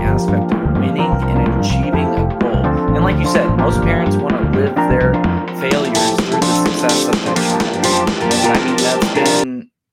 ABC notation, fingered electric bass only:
X:1
M:4/4
L:1/16
Q:"Swing 16ths" 1/4=127
K:Gdor
V:1 name="Fingered electric bass" clef=bass
G,,, z G,, z2 D,, G,, z2 C,,3 z G,, C,, z | F,, z F,,, z2 C,, D,, z A,,,2 D,, z2 A,,,2 G,,, | G,,, z G,, z2 D,, G,, z2 C,, C,, z F,, z3 | F,, z F,,, z2 C,, D,, z A,,,2 D,, z2 A,,,2 G,,, |
G,,, z G,, z2 D,, G,, z2 C,,3 C,, G,, C,, z |]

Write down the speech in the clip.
aspect of winning and achieving a goal? And like you said, most parents want to live their failures through the success of their child. Mm-hmm. And I mean, that's been